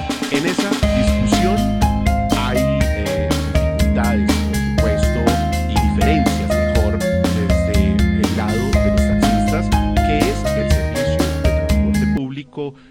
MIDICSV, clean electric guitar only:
0, 0, Header, 1, 2, 480
1, 0, Start_track
1, 0, Key_signature, -4, "major"
1, 0, Tempo, 493827
1, 803, Time_signature, 4, 2, 24, 8
1, 11833, End_track
2, 0, Start_track
2, 0, Title_t, "Clean electric guitar"
2, 0, Program_c, 0, 27
2, 810, Note_on_c, 0, 56, 81
2, 814, Note_on_c, 0, 75, 68
2, 1044, Note_on_c, 0, 72, 57
2, 1287, Note_on_c, 0, 65, 60
2, 1520, Note_off_c, 0, 75, 0
2, 1524, Note_on_c, 0, 75, 62
2, 1759, Note_on_c, 0, 60, 65
2, 1987, Note_off_c, 0, 72, 0
2, 1999, Note_on_c, 0, 72, 64
2, 2239, Note_off_c, 0, 75, 0
2, 2243, Note_on_c, 0, 75, 69
2, 2472, Note_off_c, 0, 72, 0
2, 2483, Note_on_c, 0, 72, 59
2, 2724, Note_on_c, 0, 51, 80
2, 2726, Note_off_c, 0, 72, 0
2, 2731, Note_on_c, 0, 70, 74
2, 2760, Note_off_c, 0, 56, 0
2, 2772, Note_off_c, 0, 60, 0
2, 2777, Note_off_c, 0, 65, 0
2, 2968, Note_on_c, 0, 68, 54
2, 3207, Note_on_c, 0, 61, 65
2, 3236, Note_off_c, 0, 75, 0
2, 3437, Note_off_c, 0, 70, 0
2, 3449, Note_on_c, 0, 70, 60
2, 3687, Note_on_c, 0, 56, 67
2, 3918, Note_off_c, 0, 68, 0
2, 3922, Note_on_c, 0, 68, 64
2, 4151, Note_off_c, 0, 70, 0
2, 4163, Note_on_c, 0, 70, 70
2, 4403, Note_off_c, 0, 68, 0
2, 4407, Note_on_c, 0, 68, 64
2, 4639, Note_off_c, 0, 51, 0
2, 4643, Note_on_c, 0, 51, 83
2, 4646, Note_off_c, 0, 70, 0
2, 4651, Note_on_c, 0, 72, 70
2, 4696, Note_off_c, 0, 61, 0
2, 4884, Note_off_c, 0, 68, 0
2, 4888, Note_on_c, 0, 65, 60
2, 5128, Note_on_c, 0, 60, 62
2, 5363, Note_off_c, 0, 72, 0
2, 5367, Note_on_c, 0, 72, 60
2, 5600, Note_off_c, 0, 56, 0
2, 5604, Note_on_c, 0, 56, 66
2, 5840, Note_off_c, 0, 65, 0
2, 5844, Note_on_c, 0, 63, 66
2, 5969, Note_off_c, 0, 63, 0
2, 5969, Note_on_c, 0, 65, 49
2, 6085, Note_off_c, 0, 72, 0
2, 6089, Note_on_c, 0, 72, 72
2, 6320, Note_off_c, 0, 65, 0
2, 6332, Note_on_c, 0, 65, 64
2, 6561, Note_off_c, 0, 51, 0
2, 6565, Note_on_c, 0, 53, 85
2, 6809, Note_off_c, 0, 65, 0
2, 6813, Note_on_c, 0, 65, 55
2, 7045, Note_off_c, 0, 60, 0
2, 7049, Note_on_c, 0, 60, 63
2, 7289, Note_off_c, 0, 72, 0
2, 7292, Note_on_c, 0, 72, 62
2, 7526, Note_off_c, 0, 56, 0
2, 7530, Note_on_c, 0, 56, 63
2, 7765, Note_off_c, 0, 65, 0
2, 7769, Note_on_c, 0, 65, 61
2, 8003, Note_off_c, 0, 72, 0
2, 8007, Note_on_c, 0, 70, 69
2, 8129, Note_off_c, 0, 70, 0
2, 8129, Note_on_c, 0, 72, 53
2, 8242, Note_off_c, 0, 65, 0
2, 8246, Note_on_c, 0, 65, 63
2, 8482, Note_off_c, 0, 72, 0
2, 8486, Note_off_c, 0, 56, 0
2, 8490, Note_on_c, 0, 56, 89
2, 8498, Note_on_c, 0, 72, 65
2, 8533, Note_off_c, 0, 65, 0
2, 8534, Note_off_c, 0, 60, 0
2, 8722, Note_on_c, 0, 65, 58
2, 8968, Note_on_c, 0, 63, 58
2, 8998, Note_off_c, 0, 53, 0
2, 9200, Note_off_c, 0, 72, 0
2, 9212, Note_on_c, 0, 72, 67
2, 9443, Note_off_c, 0, 63, 0
2, 9447, Note_on_c, 0, 63, 67
2, 9674, Note_off_c, 0, 65, 0
2, 9685, Note_on_c, 0, 65, 65
2, 9915, Note_off_c, 0, 72, 0
2, 9926, Note_on_c, 0, 72, 69
2, 10164, Note_off_c, 0, 65, 0
2, 10170, Note_off_c, 0, 63, 0
2, 10170, Note_on_c, 0, 63, 63
2, 10291, Note_off_c, 0, 63, 0
2, 10291, Note_on_c, 0, 65, 51
2, 10405, Note_off_c, 0, 72, 0
2, 10407, Note_on_c, 0, 51, 87
2, 10413, Note_on_c, 0, 70, 74
2, 10442, Note_off_c, 0, 56, 0
2, 10455, Note_off_c, 0, 65, 0
2, 10645, Note_on_c, 0, 68, 58
2, 10887, Note_on_c, 0, 61, 64
2, 11119, Note_off_c, 0, 70, 0
2, 11131, Note_on_c, 0, 70, 67
2, 11368, Note_on_c, 0, 56, 73
2, 11608, Note_off_c, 0, 68, 0
2, 11612, Note_on_c, 0, 68, 67
2, 11833, Note_off_c, 0, 51, 0
2, 11833, Note_off_c, 0, 56, 0
2, 11833, Note_off_c, 0, 61, 0
2, 11833, Note_off_c, 0, 68, 0
2, 11833, Note_off_c, 0, 70, 0
2, 11833, End_track
0, 0, End_of_file